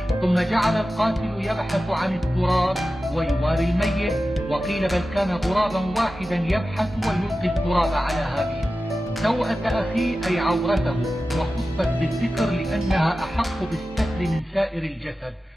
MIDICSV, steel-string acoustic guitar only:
0, 0, Header, 1, 2, 480
1, 0, Start_track
1, 0, Key_signature, 1, "major"
1, 0, Tempo, 534283
1, 84, Time_signature, 4, 2, 24, 8
1, 12932, End_track
2, 0, Start_track
2, 0, Title_t, "Steel-string acoustic guitar"
2, 0, Program_c, 0, 25
2, 0, Note_on_c, 0, 52, 69
2, 0, Note_on_c, 0, 59, 61
2, 0, Note_on_c, 0, 67, 69
2, 80, Note_on_c, 0, 45, 91
2, 142, Note_off_c, 0, 59, 0
2, 329, Note_on_c, 0, 60, 57
2, 562, Note_off_c, 0, 52, 0
2, 566, Note_on_c, 0, 52, 68
2, 1041, Note_off_c, 0, 45, 0
2, 1053, Note_on_c, 0, 45, 74
2, 1080, Note_off_c, 0, 67, 0
2, 1291, Note_on_c, 0, 67, 69
2, 1521, Note_off_c, 0, 52, 0
2, 1524, Note_on_c, 0, 52, 68
2, 1753, Note_off_c, 0, 60, 0
2, 1764, Note_on_c, 0, 60, 64
2, 1997, Note_off_c, 0, 45, 0
2, 2000, Note_on_c, 0, 47, 84
2, 2060, Note_off_c, 0, 60, 0
2, 2239, Note_on_c, 0, 62, 59
2, 2266, Note_off_c, 0, 52, 0
2, 2485, Note_on_c, 0, 52, 71
2, 2949, Note_off_c, 0, 47, 0
2, 2960, Note_on_c, 0, 47, 78
2, 3198, Note_off_c, 0, 67, 0
2, 3202, Note_on_c, 0, 64, 74
2, 3427, Note_off_c, 0, 52, 0
2, 3438, Note_on_c, 0, 52, 71
2, 3685, Note_off_c, 0, 62, 0
2, 3688, Note_on_c, 0, 62, 61
2, 3919, Note_off_c, 0, 52, 0
2, 3924, Note_on_c, 0, 50, 89
2, 3977, Note_off_c, 0, 47, 0
2, 3978, Note_off_c, 0, 64, 0
2, 4162, Note_off_c, 0, 62, 0
2, 4166, Note_on_c, 0, 60, 55
2, 4408, Note_on_c, 0, 57, 74
2, 4875, Note_off_c, 0, 50, 0
2, 4879, Note_on_c, 0, 50, 73
2, 5123, Note_on_c, 0, 66, 69
2, 5356, Note_off_c, 0, 57, 0
2, 5367, Note_on_c, 0, 57, 64
2, 5595, Note_off_c, 0, 60, 0
2, 5606, Note_on_c, 0, 60, 60
2, 5846, Note_on_c, 0, 43, 83
2, 5898, Note_off_c, 0, 66, 0
2, 5900, Note_off_c, 0, 57, 0
2, 5900, Note_off_c, 0, 60, 0
2, 6086, Note_on_c, 0, 59, 64
2, 6313, Note_off_c, 0, 50, 0
2, 6317, Note_on_c, 0, 52, 70
2, 6790, Note_off_c, 0, 43, 0
2, 6800, Note_on_c, 0, 43, 75
2, 7041, Note_on_c, 0, 64, 67
2, 7274, Note_off_c, 0, 52, 0
2, 7278, Note_on_c, 0, 52, 71
2, 7505, Note_off_c, 0, 59, 0
2, 7516, Note_on_c, 0, 59, 59
2, 7754, Note_on_c, 0, 45, 89
2, 7759, Note_off_c, 0, 43, 0
2, 7814, Note_off_c, 0, 59, 0
2, 7999, Note_on_c, 0, 60, 57
2, 8232, Note_off_c, 0, 52, 0
2, 8235, Note_on_c, 0, 52, 68
2, 8711, Note_off_c, 0, 45, 0
2, 8722, Note_on_c, 0, 45, 76
2, 8955, Note_off_c, 0, 64, 0
2, 8958, Note_on_c, 0, 64, 70
2, 9194, Note_off_c, 0, 52, 0
2, 9197, Note_on_c, 0, 52, 75
2, 9425, Note_off_c, 0, 60, 0
2, 9436, Note_on_c, 0, 60, 62
2, 9664, Note_off_c, 0, 45, 0
2, 9667, Note_on_c, 0, 47, 93
2, 9734, Note_off_c, 0, 60, 0
2, 9911, Note_on_c, 0, 62, 60
2, 9938, Note_off_c, 0, 52, 0
2, 9938, Note_off_c, 0, 64, 0
2, 10154, Note_on_c, 0, 52, 71
2, 10620, Note_off_c, 0, 47, 0
2, 10631, Note_on_c, 0, 47, 83
2, 10871, Note_on_c, 0, 64, 76
2, 11108, Note_off_c, 0, 52, 0
2, 11119, Note_on_c, 0, 52, 73
2, 11360, Note_off_c, 0, 62, 0
2, 11364, Note_on_c, 0, 60, 66
2, 11507, Note_off_c, 0, 60, 0
2, 11507, Note_on_c, 0, 62, 55
2, 11598, Note_off_c, 0, 52, 0
2, 11607, Note_on_c, 0, 50, 81
2, 11652, Note_off_c, 0, 47, 0
2, 11652, Note_off_c, 0, 64, 0
2, 11658, Note_off_c, 0, 62, 0
2, 11842, Note_on_c, 0, 60, 64
2, 12082, Note_on_c, 0, 57, 65
2, 12560, Note_off_c, 0, 50, 0
2, 12564, Note_on_c, 0, 50, 80
2, 12798, Note_on_c, 0, 67, 71
2, 12932, Note_off_c, 0, 50, 0
2, 12932, Note_off_c, 0, 57, 0
2, 12932, Note_off_c, 0, 60, 0
2, 12932, Note_off_c, 0, 67, 0
2, 12932, End_track
0, 0, End_of_file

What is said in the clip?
ثم جعل القاتل يبحث عن التراب ويواري الميت وقيل بل كان غرابا واحدا يبحث ويلقي التراب على هابيل توأة أخيه أي عورته وخصت بالذكر لأنها أحق بالستر من سائر الجسد.